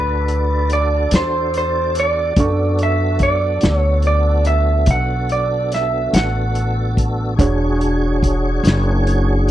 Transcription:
Already playing: upright bass D2, tonewheel organ D4 F#4 A4 D5, grand piano D4 A4 D5, clean electric guitar B4
0.28 closed hi-hat
0.70 clean electric guitar D5, closed hi-hat
1.11 upright bass E2, snare, closed hi-hat
1.16 clean electric guitar C5
1.54 clean electric guitar C5, closed hi-hat
1.95 closed hi-hat
2.00 clean electric guitar D5
2.36 upright bass F#2, tonewheel organ B3 D4 F#4 A4, grand piano D4 A4 C#6, kick, closed hi-hat
2.79 closed hi-hat
2.83 clean electric guitar E5
3.19 clean electric guitar D5, kick, closed hi-hat
3.61 upright bass D2, snare, closed hi-hat
3.77 clean electric guitar C#5
4.02 closed hi-hat
4.07 clean electric guitar D5
4.45 clean electric guitar E5, closed hi-hat
4.86 upright bass B1, kick, closed hi-hat
4.91 clean electric guitar F#5
5.29 clean electric guitar D5, closed hi-hat
5.72 clean electric guitar E5, snare, closed hi-hat
6.13 upright bass A1, clean electric guitar F#5, snare, closed hi-hat
6.55 closed hi-hat
6.97 kick, closed hi-hat
7.35 upright bass E1, tonewheel organ D4 F#4 G#4 C#5, grand piano D4 F#4, kick
7.39 grand piano G#4 C#5, closed hi-hat
7.81 closed hi-hat
8.23 kick, closed hi-hat
8.64 upright bass F#1, snare, closed hi-hat
9.07 closed hi-hat

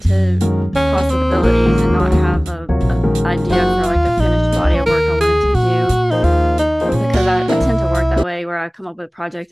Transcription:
0.05 upright bass F#2, open hi-hat
0.40 grand piano D#3 G#3 C#4 F#4 A#4, closed hi-hat
0.73 upright bass D#2, tenor saxophone C#4, open hi-hat
0.96 snare
1.09 tenor saxophone C4, closed hi-hat
1.31 grand piano F3 A#3 D#4 G#4 C5, open hi-hat
1.43 upright bass A#1, tenor saxophone A#3, open hi-hat
1.66 grand piano D#3 G#3 C#4 F#4 A#4
1.78 closed hi-hat
1.88 upright bass D#2
2.00 upright bass C#2, tenor saxophone F#3, open hi-hat
2.12 upright bass D#2, grand piano D#3 G#3 C#4 F#4 A#4, open hi-hat
2.34 kick
2.46 closed hi-hat
2.69 upright bass D2, grand piano C3 F#3 F4 A#4 C#5
2.80 upright bass A#1, open hi-hat
3.03 grand piano D#3 G#3 C#4 F#4 A#4
3.15 closed hi-hat
3.37 open hi-hat
3.49 upright bass F#1, grand piano F3 A#3 D#4 G#4 C5, tenor saxophone F#4, open hi-hat
3.83 tenor saxophone F4, closed hi-hat
3.95 upright bass D#2
4.05 upright bass A#2, open hi-hat
4.17 upright bass A#1, tenor saxophone D#4, open hi-hat
4.52 snare, closed hi-hat
4.64 upright bass C#2
4.74 upright bass D2, tenor saxophone C#4, kick
4.86 upright bass D#2, tenor saxophone A#4, open hi-hat
5.21 tenor saxophone G#4, closed hi-hat
5.43 upright bass C#2
5.54 upright bass A#2, tenor saxophone F#4, open hi-hat
5.89 upright bass A#2, closed hi-hat
6.11 grand piano F3 A#3 D#4 G#4 C5, tenor saxophone D#4, open hi-hat
6.23 upright bass D#2, tenor saxophone F4, open hi-hat
6.58 tenor saxophone D#4, closed hi-hat
6.80 grand piano F3 A#3 D#4 G#4 C5, open hi-hat
6.89 upright bass A#2, tenor saxophone C4, open hi-hat
6.94 tenor saxophone C#4
7.13 tenor saxophone F#4, kick, crash
7.48 grand piano E3 A#3 C4 D4 A#4, tenor saxophone E4, snare, open hi-hat
7.60 upright bass C2, open hi-hat
7.95 closed hi-hat
8.16 grand piano E3 A#3 C4 D4 G4, snare

